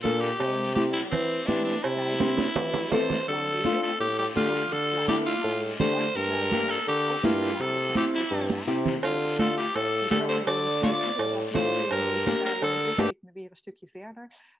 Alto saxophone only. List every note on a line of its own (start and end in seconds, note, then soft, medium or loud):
0.02 0.22 A4 medium
0.21 0.75 G4 loud
0.75 0.84 G4 medium
0.93 1.01 E4 medium
1.11 1.48 C4 medium
1.47 1.64 D4 medium
1.65 1.84 D4 medium
1.83 2.91 E4 medium
2.92 3.26 C5 medium
3.28 3.78 A4 loud
3.83 3.99 A4 loud
4.00 4.17 G4 loud
4.19 4.27 G4 medium
4.37 4.74 F4 medium
4.73 5.08 A4 loud
5.08 5.16 G4 medium
5.26 5.60 F4 loud
5.80 6.17 C5 loud
6.16 6.71 A#4 loud
6.70 6.87 A4 medium
6.88 7.26 G4 loud
7.25 7.62 F4 medium
7.61 7.96 A4 loud
7.97 8.05 G4 medium
8.15 8.48 E4 medium
9.04 9.37 F4 medium
9.39 9.56 A4 loud
9.57 9.77 G4 loud
9.75 10.10 A4 loud
10.11 10.19 A4 loud
10.29 10.37 C5 loud
10.47 10.81 D5 loud
10.83 11.33 D5 loud
11.55 11.88 C5 loud
11.92 12.42 A#4 loud
12.46 12.62 A#4 loud
12.63 13.01 A4 loud
13.00 13.11 G4 medium